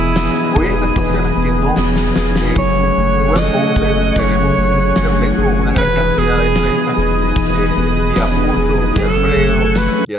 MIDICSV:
0, 0, Header, 1, 6, 480
1, 0, Start_track
1, 0, Tempo, 800000
1, 1537, Time_signature, 4, 2, 24, 8
1, 6031, End_track
2, 0, Start_track
2, 0, Title_t, "Analog synth pad"
2, 0, Program_c, 0, 89
2, 0, Note_on_c, 0, 71, 79
2, 0, Note_on_c, 0, 75, 64
2, 0, Note_on_c, 0, 80, 66
2, 0, Note_on_c, 0, 87, 87
2, 1517, Note_off_c, 0, 71, 0
2, 1517, Note_off_c, 0, 75, 0
2, 1518, Note_off_c, 0, 87, 0
2, 1537, Note_on_c, 0, 57, 75
2, 1539, Note_on_c, 0, 78, 66
2, 1539, Note_on_c, 0, 85, 76
2, 3438, Note_off_c, 0, 57, 0
2, 3439, Note_off_c, 0, 78, 0
2, 3439, Note_off_c, 0, 85, 0
2, 3456, Note_on_c, 0, 87, 87
2, 3457, Note_on_c, 0, 71, 74
2, 3458, Note_on_c, 0, 75, 64
2, 5355, Note_off_c, 0, 80, 0
2, 5357, Note_off_c, 0, 87, 0
2, 5358, Note_off_c, 0, 71, 0
2, 5359, Note_off_c, 0, 75, 0
2, 5377, Note_on_c, 0, 80, 71
2, 5378, Note_on_c, 0, 57, 68
2, 5378, Note_on_c, 0, 85, 82
2, 5380, Note_on_c, 0, 78, 72
2, 6031, Note_off_c, 0, 57, 0
2, 6031, Note_off_c, 0, 78, 0
2, 6031, Note_off_c, 0, 80, 0
2, 6031, Note_off_c, 0, 85, 0
2, 6031, End_track
3, 0, Start_track
3, 0, Title_t, "Alto saxophone"
3, 0, Program_c, 1, 65
3, 0, Note_on_c, 1, 64, 95
3, 343, Note_off_c, 1, 64, 0
3, 1550, Note_on_c, 1, 73, 102
3, 2030, Note_on_c, 1, 75, 110
3, 2038, Note_off_c, 1, 73, 0
3, 2515, Note_on_c, 1, 73, 97
3, 2524, Note_off_c, 1, 75, 0
3, 3226, Note_off_c, 1, 73, 0
3, 3466, Note_on_c, 1, 71, 114
3, 3709, Note_on_c, 1, 68, 104
3, 3718, Note_off_c, 1, 71, 0
3, 4183, Note_off_c, 1, 68, 0
3, 5391, Note_on_c, 1, 69, 94
3, 5865, Note_on_c, 1, 71, 94
3, 5874, Note_off_c, 1, 69, 0
3, 6031, Note_off_c, 1, 71, 0
3, 6031, End_track
4, 0, Start_track
4, 0, Title_t, "Clean electric guitar"
4, 0, Program_c, 2, 27
4, 0, Note_on_c, 2, 52, 82
4, 0, Note_on_c, 2, 59, 60
4, 0, Note_on_c, 2, 68, 63
4, 91, Note_off_c, 2, 59, 0
4, 98, Note_on_c, 2, 59, 68
4, 220, Note_on_c, 2, 63, 57
4, 334, Note_off_c, 2, 68, 0
4, 336, Note_on_c, 2, 68, 67
4, 448, Note_off_c, 2, 63, 0
4, 455, Note_on_c, 2, 63, 58
4, 571, Note_off_c, 2, 52, 0
4, 578, Note_on_c, 2, 52, 75
4, 691, Note_off_c, 2, 63, 0
4, 698, Note_on_c, 2, 63, 58
4, 812, Note_off_c, 2, 59, 0
4, 819, Note_on_c, 2, 59, 65
4, 934, Note_off_c, 2, 68, 0
4, 937, Note_on_c, 2, 68, 63
4, 1051, Note_off_c, 2, 59, 0
4, 1058, Note_on_c, 2, 59, 64
4, 1172, Note_off_c, 2, 63, 0
4, 1179, Note_on_c, 2, 63, 55
4, 1296, Note_off_c, 2, 68, 0
4, 1299, Note_on_c, 2, 68, 68
4, 1412, Note_off_c, 2, 63, 0
4, 1420, Note_on_c, 2, 63, 53
4, 1536, Note_off_c, 2, 52, 0
4, 1538, Note_on_c, 2, 54, 77
4, 1585, Note_off_c, 2, 59, 0
4, 1586, Note_off_c, 2, 63, 0
4, 1660, Note_on_c, 2, 61, 56
4, 1782, Note_on_c, 2, 57, 58
4, 1800, Note_off_c, 2, 68, 0
4, 1900, Note_on_c, 2, 68, 61
4, 2012, Note_off_c, 2, 57, 0
4, 2019, Note_on_c, 2, 57, 68
4, 2132, Note_off_c, 2, 61, 0
4, 2139, Note_on_c, 2, 61, 58
4, 2255, Note_off_c, 2, 68, 0
4, 2257, Note_on_c, 2, 68, 65
4, 2373, Note_off_c, 2, 61, 0
4, 2380, Note_on_c, 2, 61, 57
4, 2489, Note_off_c, 2, 54, 0
4, 2497, Note_on_c, 2, 54, 80
4, 2610, Note_off_c, 2, 61, 0
4, 2617, Note_on_c, 2, 61, 64
4, 2728, Note_off_c, 2, 57, 0
4, 2736, Note_on_c, 2, 57, 61
4, 2853, Note_off_c, 2, 68, 0
4, 2855, Note_on_c, 2, 68, 62
4, 2969, Note_off_c, 2, 57, 0
4, 2976, Note_on_c, 2, 57, 57
4, 3086, Note_off_c, 2, 61, 0
4, 3093, Note_on_c, 2, 61, 58
4, 3218, Note_off_c, 2, 68, 0
4, 3220, Note_on_c, 2, 68, 68
4, 3331, Note_off_c, 2, 61, 0
4, 3338, Note_on_c, 2, 61, 54
4, 3457, Note_off_c, 2, 54, 0
4, 3460, Note_on_c, 2, 52, 81
4, 3505, Note_off_c, 2, 57, 0
4, 3506, Note_off_c, 2, 61, 0
4, 3579, Note_on_c, 2, 63, 54
4, 3699, Note_on_c, 2, 59, 60
4, 3818, Note_off_c, 2, 68, 0
4, 3821, Note_on_c, 2, 68, 64
4, 3932, Note_off_c, 2, 59, 0
4, 3939, Note_on_c, 2, 59, 70
4, 4053, Note_off_c, 2, 63, 0
4, 4060, Note_on_c, 2, 63, 59
4, 4175, Note_off_c, 2, 68, 0
4, 4177, Note_on_c, 2, 68, 68
4, 4293, Note_off_c, 2, 63, 0
4, 4300, Note_on_c, 2, 63, 60
4, 4412, Note_off_c, 2, 52, 0
4, 4419, Note_on_c, 2, 52, 82
4, 4532, Note_off_c, 2, 63, 0
4, 4539, Note_on_c, 2, 63, 62
4, 4651, Note_off_c, 2, 59, 0
4, 4658, Note_on_c, 2, 59, 63
4, 4776, Note_off_c, 2, 68, 0
4, 4779, Note_on_c, 2, 68, 67
4, 4890, Note_off_c, 2, 59, 0
4, 4897, Note_on_c, 2, 59, 62
4, 5008, Note_off_c, 2, 63, 0
4, 5015, Note_on_c, 2, 63, 57
4, 5135, Note_off_c, 2, 68, 0
4, 5137, Note_on_c, 2, 68, 70
4, 5249, Note_off_c, 2, 63, 0
4, 5256, Note_on_c, 2, 63, 58
4, 5373, Note_off_c, 2, 52, 0
4, 5375, Note_on_c, 2, 54, 85
4, 5425, Note_off_c, 2, 59, 0
4, 5425, Note_off_c, 2, 63, 0
4, 5498, Note_on_c, 2, 61, 56
4, 5619, Note_on_c, 2, 57, 62
4, 5637, Note_off_c, 2, 68, 0
4, 5739, Note_on_c, 2, 68, 60
4, 5854, Note_off_c, 2, 57, 0
4, 5862, Note_on_c, 2, 57, 70
4, 5972, Note_off_c, 2, 61, 0
4, 5979, Note_on_c, 2, 61, 64
4, 6031, Note_off_c, 2, 54, 0
4, 6031, Note_off_c, 2, 57, 0
4, 6031, Note_off_c, 2, 61, 0
4, 6031, Note_off_c, 2, 68, 0
4, 6031, End_track
5, 0, Start_track
5, 0, Title_t, "Sub bass"
5, 0, Program_c, 3, 38
5, 0, Note_on_c, 3, 28, 101
5, 174, Note_off_c, 3, 28, 0
5, 337, Note_on_c, 3, 28, 95
5, 548, Note_off_c, 3, 28, 0
5, 577, Note_on_c, 3, 28, 96
5, 788, Note_off_c, 3, 28, 0
5, 819, Note_on_c, 3, 28, 101
5, 1029, Note_off_c, 3, 28, 0
5, 1062, Note_on_c, 3, 28, 97
5, 1271, Note_off_c, 3, 28, 0
5, 1300, Note_on_c, 3, 28, 86
5, 1510, Note_off_c, 3, 28, 0
5, 1537, Note_on_c, 3, 30, 104
5, 1748, Note_off_c, 3, 30, 0
5, 1782, Note_on_c, 3, 30, 96
5, 2097, Note_off_c, 3, 30, 0
5, 2258, Note_on_c, 3, 30, 92
5, 2469, Note_off_c, 3, 30, 0
5, 2497, Note_on_c, 3, 30, 95
5, 2708, Note_off_c, 3, 30, 0
5, 2744, Note_on_c, 3, 30, 108
5, 2952, Note_off_c, 3, 30, 0
5, 2985, Note_on_c, 3, 30, 107
5, 3193, Note_off_c, 3, 30, 0
5, 3226, Note_on_c, 3, 30, 88
5, 3434, Note_off_c, 3, 30, 0
5, 3459, Note_on_c, 3, 28, 112
5, 3669, Note_off_c, 3, 28, 0
5, 3702, Note_on_c, 3, 28, 105
5, 4017, Note_off_c, 3, 28, 0
5, 4184, Note_on_c, 3, 28, 95
5, 4392, Note_off_c, 3, 28, 0
5, 4416, Note_on_c, 3, 28, 90
5, 4628, Note_off_c, 3, 28, 0
5, 4661, Note_on_c, 3, 28, 109
5, 4871, Note_off_c, 3, 28, 0
5, 4898, Note_on_c, 3, 28, 105
5, 5109, Note_off_c, 3, 28, 0
5, 5137, Note_on_c, 3, 28, 85
5, 5348, Note_off_c, 3, 28, 0
5, 5378, Note_on_c, 3, 30, 110
5, 5589, Note_off_c, 3, 30, 0
5, 5613, Note_on_c, 3, 30, 102
5, 5932, Note_off_c, 3, 30, 0
5, 6031, End_track
6, 0, Start_track
6, 0, Title_t, "Drums"
6, 94, Note_on_c, 9, 42, 78
6, 96, Note_on_c, 9, 38, 109
6, 97, Note_on_c, 9, 54, 67
6, 154, Note_off_c, 9, 42, 0
6, 156, Note_off_c, 9, 38, 0
6, 157, Note_off_c, 9, 54, 0
6, 336, Note_on_c, 9, 36, 96
6, 396, Note_off_c, 9, 36, 0
6, 576, Note_on_c, 9, 36, 85
6, 576, Note_on_c, 9, 42, 73
6, 636, Note_off_c, 9, 36, 0
6, 636, Note_off_c, 9, 42, 0
6, 1057, Note_on_c, 9, 38, 52
6, 1117, Note_off_c, 9, 38, 0
6, 1174, Note_on_c, 9, 38, 63
6, 1234, Note_off_c, 9, 38, 0
6, 1294, Note_on_c, 9, 38, 89
6, 1354, Note_off_c, 9, 38, 0
6, 1414, Note_on_c, 9, 38, 88
6, 1474, Note_off_c, 9, 38, 0
6, 1533, Note_on_c, 9, 42, 73
6, 1537, Note_on_c, 9, 36, 101
6, 1593, Note_off_c, 9, 42, 0
6, 1597, Note_off_c, 9, 36, 0
6, 2013, Note_on_c, 9, 42, 77
6, 2016, Note_on_c, 9, 38, 107
6, 2017, Note_on_c, 9, 54, 68
6, 2073, Note_off_c, 9, 42, 0
6, 2076, Note_off_c, 9, 38, 0
6, 2077, Note_off_c, 9, 54, 0
6, 2257, Note_on_c, 9, 36, 96
6, 2317, Note_off_c, 9, 36, 0
6, 2494, Note_on_c, 9, 42, 78
6, 2496, Note_on_c, 9, 36, 82
6, 2554, Note_off_c, 9, 42, 0
6, 2556, Note_off_c, 9, 36, 0
6, 2974, Note_on_c, 9, 42, 59
6, 2975, Note_on_c, 9, 54, 63
6, 2976, Note_on_c, 9, 38, 110
6, 3034, Note_off_c, 9, 42, 0
6, 3035, Note_off_c, 9, 54, 0
6, 3036, Note_off_c, 9, 38, 0
6, 3456, Note_on_c, 9, 42, 72
6, 3458, Note_on_c, 9, 36, 106
6, 3516, Note_off_c, 9, 42, 0
6, 3518, Note_off_c, 9, 36, 0
6, 3932, Note_on_c, 9, 42, 75
6, 3934, Note_on_c, 9, 38, 113
6, 3936, Note_on_c, 9, 54, 64
6, 3992, Note_off_c, 9, 42, 0
6, 3994, Note_off_c, 9, 38, 0
6, 3996, Note_off_c, 9, 54, 0
6, 4415, Note_on_c, 9, 42, 81
6, 4416, Note_on_c, 9, 36, 81
6, 4475, Note_off_c, 9, 42, 0
6, 4476, Note_off_c, 9, 36, 0
6, 4895, Note_on_c, 9, 42, 60
6, 4896, Note_on_c, 9, 54, 62
6, 4897, Note_on_c, 9, 38, 114
6, 4955, Note_off_c, 9, 42, 0
6, 4956, Note_off_c, 9, 54, 0
6, 4957, Note_off_c, 9, 38, 0
6, 5374, Note_on_c, 9, 42, 76
6, 5377, Note_on_c, 9, 36, 103
6, 5434, Note_off_c, 9, 42, 0
6, 5437, Note_off_c, 9, 36, 0
6, 5851, Note_on_c, 9, 42, 77
6, 5853, Note_on_c, 9, 38, 116
6, 5855, Note_on_c, 9, 54, 69
6, 5911, Note_off_c, 9, 42, 0
6, 5913, Note_off_c, 9, 38, 0
6, 5915, Note_off_c, 9, 54, 0
6, 6031, End_track
0, 0, End_of_file